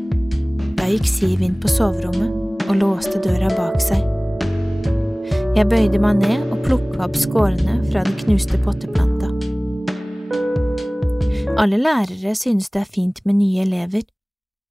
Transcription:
0.00 1.70 G#3 medium
0.00 1.69 B3 soft
0.00 1.69 E4 medium
0.12 muted upright bass stroke soft
0.12 kick medium
0.31 0.69 C#2 medium
0.31 closed hi-hat medium
0.59 snare soft
0.78 0.98 B1 loud
0.78 finger snap medium
0.78 snare loud
0.78 closed hi-hat medium
1.01 kick medium
1.21 1.44 F#1 loud
1.21 closed hi-hat medium
1.49 1.68 E1 medium
1.68 2.43 F#1 loud
1.68 2.14 E4 medium
1.68 3.00 C#5 medium
1.68 kick loud
1.68 closed hi-hat medium
2.13 3.46 G#3 medium
2.13 3.46 A3 medium
2.13 3.46 E4 medium
2.13 closed hi-hat medium
2.60 finger snap medium
2.60 snare loud
2.60 closed hi-hat medium
3.04 3.47 F#4 medium
3.04 3.51 D5 medium
3.04 closed hi-hat medium
3.28 3.45 A1 loud
3.28 kick medium
3.50 4.83 A4 medium
3.50 4.90 E5 loud
3.50 closed hi-hat medium
3.75 muted upright bass stroke soft
3.75 kick medium
3.93 4.31 G#1 loud
3.93 kick medium
3.93 closed hi-hat medium
4.41 4.78 F#1 medium
4.41 5.04 A#3 medium
4.41 4.87 E4 medium
4.41 5.03 G#4 medium
4.41 finger snap medium
4.41 snare loud
4.41 closed hi-hat medium
4.84 5.07 G#1 medium
4.84 5.33 C#5 medium
4.84 kick medium
4.84 closed hi-hat medium
4.88 5.29 E4 medium
5.31 6.06 B1 medium
5.31 5.75 F#4 medium
5.31 5.79 D5 loud
5.31 kick loud
5.31 closed hi-hat medium
5.77 8.91 B2 medium
5.77 7.13 A3 soft
5.77 7.14 C#4 medium
5.77 6.20 E4 medium
5.77 6.24 C#5 medium
5.77 closed hi-hat medium
6.22 8.46 D4 medium
6.22 8.46 A4 medium
6.22 finger snap medium
6.22 snare loud
6.22 closed hi-hat medium
6.67 kick loud
6.67 closed hi-hat medium
6.93 7.10 D2 loud
7.14 7.55 D3 medium
7.14 7.55 A3 soft
7.14 7.56 C#4 medium
7.14 closed hi-hat medium
7.39 muted upright bass stroke soft
7.39 kick medium
7.58 7.96 C#2 medium
7.58 closed hi-hat medium
8.05 finger snap medium
8.05 snare loud
8.05 closed hi-hat medium
8.28 kick loud
8.48 8.71 B1 loud
8.48 closed hi-hat medium
8.88 8.95 G#4 medium
8.95 9.70 B1 loud
8.95 10.28 F#3 medium
8.95 10.28 A3 soft
8.95 10.28 D4 medium
8.95 10.28 A4 medium
8.95 kick loud
8.95 closed hi-hat medium
9.41 closed hi-hat medium
9.88 finger snap loud
9.88 snare loud
9.88 closed hi-hat medium
10.31 11.44 D4 medium
10.31 11.44 B4 loud
10.31 closed hi-hat medium
10.56 10.73 D2 medium
10.56 kick medium
10.78 closed hi-hat medium
11.03 muted upright bass stroke soft
11.03 kick medium
11.21 11.59 C#2 medium
11.21 kick medium
11.21 closed hi-hat medium
11.47 11.62 E4 medium
11.47 11.62 C#5 loud

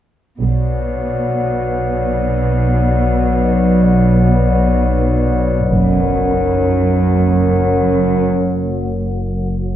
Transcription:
0.39 5.65 B1 soft
0.39 1.25 B1 soft
0.39 5.65 B2 soft
0.39 5.65 C#5 soft
0.39 5.65 D5 soft
0.39 5.65 F#5 soft
5.69 6.54 F#1 soft
5.69 9.75 F#1 medium
5.69 8.30 F#2 soft
5.69 8.35 A#4 soft
5.69 8.35 C#5 soft
5.69 8.30 F#5 soft

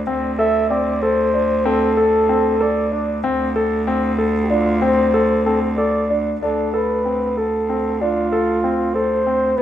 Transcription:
0.06 3.23 D2 medium
0.06 0.31 C4 medium
0.39 0.63 A4 medium
0.39 0.68 E5 loud
0.70 0.95 C4 medium
0.70 1.04 D5 medium
1.02 1.27 A4 medium
1.02 1.67 C5 medium
1.34 1.58 D4 medium
1.65 1.90 C4 medium
1.65 2.63 A4 medium
1.97 2.21 A4 medium
2.29 2.53 C4 medium
2.61 2.84 A4 medium
2.61 3.08 D5 medium
2.92 3.16 D4 medium
3.23 6.37 D2 loud
3.23 3.47 C4 medium
3.56 3.79 A4 medium
3.87 4.11 C4 medium
4.18 4.42 A4 medium
4.43 4.51 G4 medium
4.50 4.74 D4 medium
4.50 4.84 F4 medium
4.82 5.06 C4 medium
4.82 5.45 C5 medium
5.14 5.38 A4 medium
5.45 5.70 C4 medium
5.45 5.60 A4 medium
5.77 6.02 A4 medium
5.77 6.22 D5 medium
6.10 6.34 D4 medium
6.42 9.58 D2 medium
6.42 6.66 D4 medium
6.42 6.76 A4 medium
6.74 6.98 A4 medium
6.74 7.40 B4 medium
7.05 7.29 C4 medium
7.37 7.61 A4 medium
7.37 8.03 A4 medium
7.69 7.93 C4 medium
8.01 8.25 D4 medium
8.01 8.96 F4 medium
8.32 8.56 A4 medium
8.64 8.88 C4 medium
8.94 9.19 A4 medium
8.94 9.59 C5 medium
9.27 9.50 C4 medium
9.57 9.61 D2 medium
9.57 9.61 B3 medium
9.57 9.61 B4 loud

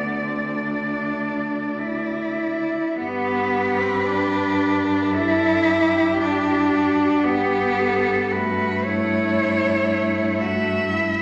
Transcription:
0.00 2.78 D2 soft
0.00 2.40 A3 soft
0.00 0.24 B3 soft
0.00 2.75 D5 soft
0.22 0.56 C4 soft
0.55 1.80 D4 soft
1.79 2.97 E4 soft
2.97 7.20 G2 medium
2.97 3.81 B3 medium
2.97 5.16 G4 medium
2.97 5.15 B4 medium
3.80 4.08 C4 medium
4.06 5.14 D4 medium
5.13 6.21 D4 medium
5.13 6.19 E4 medium
5.13 5.67 A4 medium
5.66 7.24 G4 medium
6.19 7.25 D4 medium
6.19 6.72 E4 medium
6.72 7.26 F#4 medium
7.24 11.22 G2 medium
7.24 8.33 B3 medium
7.24 8.32 G4 medium
7.24 7.80 G4 medium
7.79 8.34 A4 medium
8.31 11.22 A3 medium
8.31 8.85 F#4 medium
8.31 8.86 B4 medium
8.84 10.41 E4 medium
8.84 10.41 C#5 medium
10.39 10.91 F#4 medium
10.39 11.22 E5 medium
10.91 11.22 E4 medium

